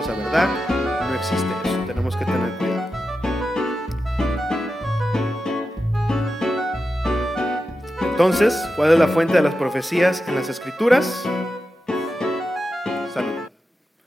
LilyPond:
<<
  \new Staff \with { instrumentName = "Bandoneon" } { \time 3/4 \key fis \minor \tempo 4 = 188 << { r8 a'8 b'8 cis''16. fis''32 eis''8 fis''8 | e''2 r4 | r8 gis'8 a'8 cis''8 e''8 fis''8 | e''8 d''8 cis''8 b'8 a'4 |
r8 e''8 d''8 fis''8 e''8 d''8 | cis''8 b'8 cis''4. r8 | r8 gis'8 a'8 cis''8 e''8 fis''8 | e''4 d''4 fis''8. r16 |
r8 a'8 b'8 cis''8 eis''8 fis''8 | e''2 r8 a'8 | gis'8 a'4. cis''8 cis''8 | e''8 cis''8 b'8 cis''8 b'8 b'8 |
r4 cis''8 d''8 e''8 fis''8 | gis''8 eis''8 eis''8 cis''8 cis''8 a'16. r32 | } \\ { r8 fis'8 gis'8 a'8 cis''8 d''8 | cis''2 r4 | r2. | r2. |
r2. | r2. | r2. | r2. |
r2. | r2. | r2. | r2. |
r2. | r2. | } >> }
  \new Staff \with { instrumentName = "Violin" } { \time 3/4 \key fis \minor fis'2 gis'4 | a'2 fis'4 | r2. | r2. |
r2. | r2. | r2. | r2. |
r2. | r2. | r2. | r2. |
r2. | r2. | }
  \new Staff \with { instrumentName = "Hollow-body jazz guitar" } { \time 3/4 \key fis \minor r4 <gis b cis' fis'>8 r8 <gis b cis' eis'>8 r8 | r4 <fis a cis' e'>8 r8 <fis a cis' e'>8 r8 | r4 <fis a cis' e'>8 r8 <fis a cis' e'>8 r8 | r4 <a b d' fis'>8 r8 <a b d' fis'>8 r8 |
r4 <gis b d' e'>8 r8 <gis b d' e'>8 r8 | r4 <a cis' e' fis'>8 r8 <a cis' e' fis'>8 r8 | r4 <a cis' d' fis'>8 r8 <a cis' d' fis'>8 r8 | r4 <a b d' fis'>8 r8 <a b d' fis'>8 r8 |
r4 <gis b cis' fis'>8 r8 <gis b cis' eis'>8 r8 | r4 <fis a cis' e'>8 r8 <fis a cis' e'>8 r8 | r4 <gis a cis' fis'>8 r8 <gis a cis' fis'>8 r8 | r4 <fis b e' fis'>8 r8 <fis b e' fis'>8 r8 |
r4 <a cis' e' fis'>8 r8 <a cis' e' fis'>8 r8 | r4 <gis cis' eis' gis'>8 r8 <gis cis' eis' gis'>8 r8 | }
  \new Staff \with { instrumentName = "Upright bass" } { \clef bass \time 3/4 \key fis \minor cis,2 cis,4 | fis,2 e,8 fis,8 | fis,2 r4 | b,,2 r4 |
b,,2 r4 | a,,2 r4 | a,,2 r4 | b,,2 r4 |
cis,2 cis,4 | fis,2 r4 | r2. | r2. |
r2. | r2. | }
>>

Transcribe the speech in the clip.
esa verdad. No existe eso, tenemos que tener cuidado. Entonces, ¿cuál es la fuente de las profecías en las escrituras? Salud.